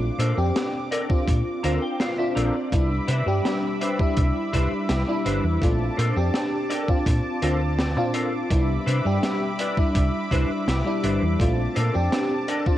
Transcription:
Already playing: analog synth pad D6
0.19 fingered electric bass A#2, clean electric guitar D4 A4 A#4 C5, closed hi-hat
0.37 fingered electric bass F2, fm electric piano C4 D4 G4
0.56 snare, closed hi-hat
0.91 clean electric guitar D4 A4 A#4 D5, closed hi-hat
1.09 fm electric piano C4 D4 F4, kick
1.28 fingered electric bass A#2, kick, closed hi-hat
1.63 fingered electric bass D2, fm electric piano C4 D4 F4, clean electric guitar D4 A4 A#4 C5 A#5, closed hi-hat
1.82 clean electric guitar G5
2.00 clean electric guitar F5, snare, closed hi-hat
2.18 fm electric piano C4 D4 F4, clean electric guitar E5
2.35 fingered electric bass A#1, clean electric guitar D4 A4 A#4 C5 D5, closed hi-hat
2.72 fingered electric bass C2, fm electric piano G3 B3 D4 E4, analog synth pad E5 B5 D6, kick, closed hi-hat
3.08 fingered electric bass C3, clean electric guitar D4 E4 B4 C5, closed hi-hat
3.26 fingered electric bass G2, fm electric piano G3 D4 G4
3.45 snare, closed hi-hat
3.81 clean electric guitar D4 E4 B4 C5, closed hi-hat
3.99 fm electric piano G3 D4 E4, kick
4.16 fingered electric bass C2, kick, closed hi-hat
4.53 fingered electric bass C2, fm electric piano G3 D4 E4, clean electric guitar D4 E4 B4 C5, kick, closed hi-hat
4.72 muted fingered electric bass stroke
4.89 fingered electric bass C2, snare, closed hi-hat
5.08 fm electric piano G3 D4 E4
5.25 fingered electric bass G1, clean electric guitar D4 E4 B4 C5, closed hi-hat
5.44 fingered electric bass E2
5.61 fingered electric bass A#1, fm electric piano A3 C4 D4 F4, analog synth pad A5, kick, closed hi-hat
5.97 fingered electric bass A#2, clean electric guitar D4 A4 A#4 C5, closed hi-hat
6.16 fingered electric bass F2, fm electric piano C4 D4 G4
6.34 snare, closed hi-hat
6.69 clean electric guitar D4 A4 A#4 D5, closed hi-hat
6.88 fm electric piano C4 D4 F4, kick
7.06 fingered electric bass A#2, kick, closed hi-hat
7.42 fingered electric bass D2, fm electric piano C4 D4 F4, clean electric guitar D4 A4 A#4 C5, closed hi-hat
7.79 snare, closed hi-hat
7.97 fingered electric bass A#2, fm electric piano C4 D4 F4
8.14 clean electric guitar D4 A4 A#4 C5, closed hi-hat
8.50 fingered electric bass C2, fm electric piano G3 B3 D4 E4, analog synth pad E5 B5, kick, closed hi-hat
8.86 fingered electric bass C3, clean electric guitar D4 E4 B4 C5, closed hi-hat
9.05 fingered electric bass G2, fm electric piano G3 D4 G4
9.23 snare, closed hi-hat
9.59 clean electric guitar D4 E4 B4 D5, closed hi-hat
9.77 fm electric piano G3 D4 E4, kick
9.95 fingered electric bass C2, kick, closed hi-hat
10.31 fingered electric bass C2, fm electric piano G3 D4 E4, clean electric guitar D4 E4 B4 C5, kick, closed hi-hat
10.68 fingered electric bass C2, snare, closed hi-hat
10.85 fm electric piano G3 D4 E4
11.03 fingered electric bass G1, clean electric guitar D4 E4 B4 C5, closed hi-hat
11.22 fingered electric bass E2
11.39 fingered electric bass A#1, fm electric piano A3 C4 D4 F4, analog synth pad A5, kick, closed hi-hat
11.75 fingered electric bass A#2, clean electric guitar D4 A4 A#4 C5, closed hi-hat
11.94 fingered electric bass F2, fm electric piano C4 D4 G4
12.12 snare, closed hi-hat
12.48 clean electric guitar D4 A4 A#4 D5, closed hi-hat
12.66 fm electric piano C4 D4 F4, kick

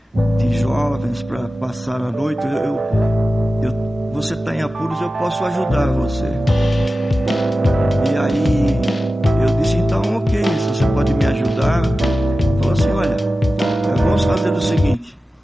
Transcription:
0.14 fingered electric bass A1, tine electric piano A2 G3 C4
0.18 tine electric piano B4 D5
2.14 tine electric piano A4 D5
2.38 tine electric piano D5 G5
2.54 tine electric piano B4 E5
2.78 tine electric piano A4 D5
2.91 fingered electric bass A1, tine electric piano A2 A3 G4
2.95 tine electric piano D#5
3.02 tine electric piano E5
4.75 tine electric piano A5 D6
4.90 tine electric piano G5 C6
5.14 tine electric piano E5 A5
5.30 tine electric piano D5 G5
5.54 tine electric piano C5 F5
5.68 fingered electric bass C2, tine electric piano C3 A#3 D#4 D5
5.77 tine electric piano E4
6.47 fingered electric bass A1, tine electric piano A2 G3 C4 B4 D5, kick, closed hi-hat, crash
6.72 closed hi-hat
6.87 closed hi-hat
7.11 kick, closed hi-hat
7.26 tine electric piano A2 G3 C4 B4 E5, closed hi-hat
7.30 snare
7.52 closed hi-hat
7.64 fingered electric bass G1, tine electric piano A2 G3 C4 B4 D#5, kick, closed hi-hat
7.74 tine electric piano E5
7.91 closed hi-hat
8.06 closed hi-hat
8.30 muted fingered electric bass stroke, snare, closed hi-hat
8.46 fingered electric bass B1, kick, closed hi-hat
8.68 closed hi-hat
8.83 closed hi-hat
8.88 snare
9.23 fingered electric bass A1, tine electric piano A2 A3 G4 E5, kick, closed hi-hat
9.48 closed hi-hat
9.64 fingered electric bass A1, closed hi-hat
9.89 closed hi-hat
10.04 closed hi-hat
10.27 kick, closed hi-hat
10.41 tine electric piano A2 A3 G4 A4, closed hi-hat
10.46 snare
10.68 closed hi-hat
10.80 fingered electric bass C2, tine electric piano A2 G3 G4 E5, kick, closed hi-hat
10.88 tine electric piano A3
11.07 closed hi-hat
11.21 kick, closed hi-hat
11.45 muted fingered electric bass stroke, snare, closed hi-hat
11.62 fingered electric bass B1, closed hi-hat
11.84 closed hi-hat
11.99 fingered electric bass C2, tine electric piano C3 A#3 E4 D5, closed hi-hat
12.04 snare
12.39 fingered electric bass G1, kick, closed hi-hat
12.63 closed hi-hat
12.78 fingered electric bass A1, tine electric piano A2 G3 D#4 B4 D5, kick, closed hi-hat
13.04 closed hi-hat
13.19 closed hi-hat
13.42 kick, closed hi-hat
13.58 tine electric piano A2 G3 D#4 B4 F5, closed hi-hat
13.62 snare
13.84 closed hi-hat
13.96 fingered electric bass F1, tine electric piano A2 G3 D#4 B4 D5, kick, closed hi-hat
14.23 closed hi-hat
14.37 closed hi-hat
14.61 muted fingered electric bass stroke, snare, closed hi-hat
14.77 fingered electric bass G1, kick, closed hi-hat

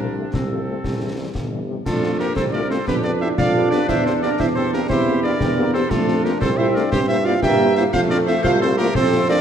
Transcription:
Already playing: tuba C2, trombone section F3 C4, woodwind section D4, cornet A#4
0.00 french horn section C3 F3 A3
0.17 french horn section C3 F3 A3
0.34 tuba C2, woodwind section C4, cornet A4, concert bass drum, snare
0.51 french horn section C3 F3 A3
0.68 french horn section C3 F3 A3
0.84 tuba C2, trombone section E3, concert bass drum, snare
1.01 french horn section C3 E3 G3
1.19 french horn section C3 E3 G3
1.35 tuba G1, concert bass drum, snare
1.52 french horn section C3 E3 G3
1.68 french horn section C3 E3 G3
1.85 tuba F2, euphonium A3, trombone section D4, woodwind section F4, cornet A4, concert bass drum, snare, crash
2.03 french horn section A3 C4 F4, snare
2.19 french horn section A3 C4 F4, euphonium A#3, woodwind section G4, cornet A#4, snare
2.35 tuba C2, euphonium C4, trombone section C4, woodwind section A4, cornet C5, concert bass drum, snare
2.52 french horn section A3 C4 F4, euphonium D4, woodwind section A#4, cornet D5
2.69 french horn section A3 C4 F4, euphonium C4, woodwind section A4, cornet C5, snare
2.86 tuba F2, euphonium B3, trombone section D4, woodwind section G4, cornet B4, concert bass drum, snare
3.03 french horn section B3 D4 G4, euphonium D4, woodwind section B4, cornet D5
3.20 french horn section B3 D4 G4, euphonium E4, woodwind section C5, cornet E5
3.37 tuba F2, trombone section D4, euphonium F4, woodwind section D5, cornet F5, concert bass drum, snare
3.55 french horn section B3 D4 G4
3.71 french horn section B3 D4 G4, euphonium D4, woodwind section B4, cornet D5, snare
3.87 tuba E2, euphonium E4, woodwind section C5, cornet E5, concert bass drum, snare, crash
4.05 french horn section A#3 C4 G4, euphonium C4, woodwind section A4, cornet C5, snare
4.22 french horn section A#3 C4 G4, euphonium D4, woodwind section A#4, cornet D5, snare
4.39 tuba E2, euphonium E4, woodwind section C5, cornet E5, concert bass drum, snare
4.56 french horn section A#3 C4 G4, euphonium C4, woodwind section A4, cornet C5
4.73 euphonium A#3, french horn section A#3 C4 G4, woodwind section G4, cornet A#4, snare
4.88 tuba E2, euphonium C4, trombone section E4, woodwind section G4, cornet C5, concert bass drum, snare
5.07 french horn section A#3 C4 G4
5.23 french horn section A#3 C4 G4, euphonium D4, woodwind section A#4, cornet D5
5.40 tuba E2, trombone section C4, concert bass drum, snare
5.57 french horn section A#3 C4 G4, trombone section A#3
5.74 french horn section A#3 C4 G4, euphonium C4, trombone section C4, woodwind section A4, cornet C5, snare
5.90 tuba F2, euphonium A3, trombone section D4, woodwind section F4, cornet A4, concert bass drum, snare, crash
6.08 french horn section A3 C4 F4, snare
6.24 french horn section A3 C4 F4, euphonium A#3, woodwind section G4, cornet A#4, snare
6.41 tuba C2, euphonium C4, trombone section C4, woodwind section A4, cornet C5, concert bass drum, snare
6.57 french horn section A3 C4 F4, euphonium E4, woodwind section C5, cornet E5
6.75 french horn section A3 C4 F4, euphonium D4, woodwind section A#4, cornet D5, snare
6.92 tuba G2, euphonium C4, woodwind section G4, cornet C5, concert bass drum, snare
7.09 french horn section A#3 C4 E4, euphonium E4, woodwind section C5, cornet E5
7.24 french horn section A#3 C4 E4, euphonium F4, woodwind section D5, cornet F5
7.43 tuba G2, trombone section A#3, euphonium G4, woodwind section E5, cornet G5, concert bass drum, snare
7.60 french horn section A#3 C4 E4
7.76 french horn section A#3 C4 E4, euphonium E4, woodwind section C5, cornet E5, snare
7.92 tuba F2, trombone section A3, euphonium F4, woodwind section C5, cornet F5, concert bass drum, snare, crash
8.09 french horn section A3 C4 F4, euphonium D4, woodwind section A#4, cornet D5, snare
8.26 french horn section A3 C4 F4, euphonium E4, woodwind section C5, cornet E5, snare
8.43 tuba C2, euphonium F4, woodwind section C5, cornet F5, concert bass drum, snare
8.61 french horn section A3 C4 F4, euphonium C4, woodwind section A4, cornet C5
8.78 french horn section A3 C4 F4, euphonium A#3, woodwind section G4, cornet A#4, snare
8.95 tuba F2, trombone section C4, euphonium C4, woodwind section A4, cornet C5, concert bass drum, snare
9.12 french horn section A3 C4 F4
9.29 french horn section A3 C4 F4, euphonium D4, woodwind section A#4, cornet D5

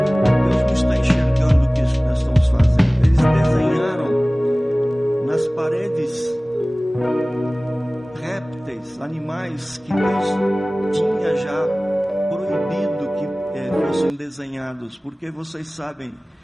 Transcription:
Already playing: synth keys D3 G3 F#4 A4 C#5, vibraphone D#5
0.06 closed hi-hat
0.22 upright bass B1, synth keys B2 B3 D#4, closed hi-hat
0.26 synth keys A#4 C#5
0.51 snare, closed hi-hat
0.68 closed hi-hat
0.96 closed hi-hat
1.10 snare, closed hi-hat
1.36 closed hi-hat
1.49 kick, closed hi-hat
1.76 closed hi-hat
1.94 closed hi-hat
2.20 closed hi-hat
2.36 kick, closed hi-hat
2.60 upright bass A#1, kick
2.64 closed hi-hat
2.79 upright bass B1, snare, closed hi-hat
3.04 kick, closed hi-hat
3.18 upright bass A#1, synth keys D#3 B3 D#4, closed hi-hat
3.23 synth keys A#4 D#5
3.45 closed hi-hat
3.57 synth keys B2 B3
3.63 synth keys C#4 A#4, vibraphone F#4
3.70 synth keys D#4 C#5
4.06 vibraphone G#4
5.33 vibraphone A#4
6.54 vibraphone G#4
6.60 vibraphone F#4
6.95 synth keys B2 B3
7.01 synth keys D#4 A#4
7.07 synth keys D#5
9.90 synth keys G3 D4
9.97 synth keys A4 F#5
10.03 synth keys B4
10.40 vibraphone G4
10.83 vibraphone A4
11.25 vibraphone B4
11.67 vibraphone C#5
12.09 vibraphone D5
12.47 synth keys G3 D4 F#4
12.52 synth keys A4 B4
13.71 synth keys F#3 C#4, vibraphone A4
13.76 synth keys D#4 E4, vibraphone A#4
13.81 synth keys G#4 A#4

